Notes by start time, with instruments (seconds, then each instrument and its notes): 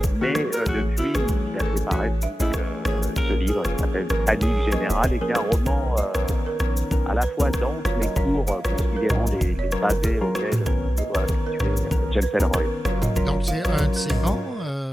Already playing: 808-style bass F#1
0.04 kick, high bongo, shaker
0.21 synth keys D#3 A#3 B3 F#4, alto saxophone F#4, balafon G#4
0.35 balafon F#4, cross-stick, low bongo, low conga, shaker
0.53 alto saxophone A#4, shaker
0.66 808-style bass A1, synth keys E3 A3 C#4 G#4, alto saxophone F#4, balafon G#4, kick, low conga, shaker
0.97 alto saxophone E4, balafon F#4, low bongo, shaker
1.14 808-style bass G#1, synth keys E3 A3 C#4 G#4, balafon G#4, alto saxophone G#4, cross-stick, shaker
1.28 kick, high bongo, shaker
1.60 808-style bass G#1, synth keys E3 A3 C#4 G#4, balafon A4, alto saxophone A4, cross-stick, shaker
1.77 shaker
1.91 808-style bass A1, synth keys E3 A3 C#4 G#4, alto saxophone F#4, balafon C#5, kick, low conga, shaker
2.22 balafon E5, shaker
2.40 808-style bass A1, synth keys E3 A3 C#4 G#4, alto saxophone E4, balafon D#5, low bongo, shaker
2.54 kick, cross-stick, high bongo, shaker
2.85 808-style bass G#1, synth keys E3 A3 C#4 G#4, alto saxophone G#4, balafon C#5, cross-stick, low bongo, low conga, shaker
3.03 shaker
3.16 808-style bass A#1, synth keys F3 A#3 C#4 G#4, balafon A#4, alto saxophone A#4, kick, low conga, shaker
3.47 balafon G#4, alto saxophone G#4, low bongo, shaker
3.64 808-style bass F1, synth keys F3 A#3 C#4 G#4, alto saxophone F4, balafon G#4, cross-stick, shaker
3.78 kick, high bongo, shaker
4.10 808-style bass G#1, synth keys F3 A#3 C#4 G#4, balafon A#4, alto saxophone A#4, cross-stick, shaker
4.27 shaker
4.41 808-style bass A#1, alto saxophone G#4, balafon C#5, kick, low conga, shaker
4.72 synth keys F3 A#3 C#4 G#4, balafon D#5, cross-stick, shaker
4.90 808-style bass D#1, balafon C#5, low bongo, shaker
5.04 kick, high bongo, shaker
5.21 synth keys F3 A#3 C#4 G#4, balafon A#4
5.35 balafon G#4, cross-stick, low bongo, low conga, shaker
5.52 kick, low bongo, shaker
5.66 808-style bass B1, synth keys D#3 B3 C#4 A#4, balafon B4, kick, low conga, shaker
5.97 balafon D#5, low bongo, shaker
6.15 808-style bass A#1, synth keys D#3 B3 C#4 A#4, balafon B4, cross-stick, shaker
6.28 kick, high bongo, shaker
6.46 balafon A#4
6.60 808-style bass A#1, synth keys D#3 B3 C#4 A#4, balafon C#5, cross-stick, shaker
6.77 shaker
6.91 808-style bass B1, synth keys D#3 B3 C#4 A#4, kick, low conga, shaker
7.22 balafon B4, shaker
7.39 808-style bass B1, synth keys D#3 B3 C#4 A#4, low bongo, shaker
7.54 balafon A#4, kick, cross-stick, high bongo, shaker
7.85 808-style bass F#1, synth keys F#3 C#4 F4 A#4, balafon C#5, cross-stick, high bongo, low bongo, low conga, shaker
8.02 balafon D#5, high bongo, low bongo, shaker
8.16 808-style bass F#1, synth keys F#3 C#4 F4 A#4, balafon C#5, kick, low conga, shaker
8.47 balafon F5, low bongo, shaker
8.64 808-style bass G#1, synth keys F#3 C#4 F4 A#4, balafon C#5, cross-stick, shaker
8.78 kick, high bongo, shaker
8.96 balafon A#4
9.10 808-style bass A#1, synth keys F#3 C#4 F4 A#4, balafon D#5, cross-stick, mid tom, shaker
9.27 shaker
9.41 808-style bass F1, kick, low conga, shaker
9.59 balafon C#5
9.72 synth keys F#3 C#4 F4 A#4, cross-stick, shaker
9.90 808-style bass F#1, balafon A#4, low bongo, shaker
10.04 balafon G#4, kick, high bongo, shaker
10.21 synth keys F#3 C#4 F4 A#4
10.35 balafon F#4, cross-stick, high bongo, low bongo, low conga, shaker
10.52 mid tom, high bongo, low bongo, shaker
10.66 808-style bass B1, synth keys D#3 B3 C#4 A#4, balafon B4, kick, low conga, shaker
10.97 balafon D#5, low bongo, shaker
11.15 808-style bass A#1, synth keys D#3 B3 C#4 A#4, balafon B4, cross-stick, shaker
11.28 kick, high bongo, shaker
11.46 balafon A#4
11.60 808-style bass A#1, synth keys D#3 B3 C#4 A#4, balafon C#5, cross-stick, mid tom, shaker
11.77 shaker
11.91 808-style bass B1, synth keys D#3 B3 C#4 A#4, kick, low conga, shaker
12.22 balafon B4, shaker
12.39 808-style bass B1, synth keys D#3 B3 C#4 A#4, low bongo, shaker
12.54 balafon A#4, kick, cross-stick, high bongo, shaker
12.85 808-style bass F#1, synth keys F#3 C#4 F4 A#4, balafon C#5, cross-stick, high bongo, low bongo, low conga, shaker
13.02 balafon D#5, mid tom, high bongo, low bongo, shaker
13.16 808-style bass F#1, synth keys F#3 C#4 F4 A#4, balafon C#5, kick, low conga, shaker
13.47 balafon F5, low bongo, shaker
13.64 808-style bass G#1, synth keys F#3 C#4 F4 A#4, balafon C#5, cross-stick, shaker
13.78 kick, high bongo, shaker
13.96 balafon A#4
14.10 808-style bass A#1, synth keys F#3 C#4 F4 A#4, balafon D#5, cross-stick, mid tom, open hi-hat, shaker
14.27 shaker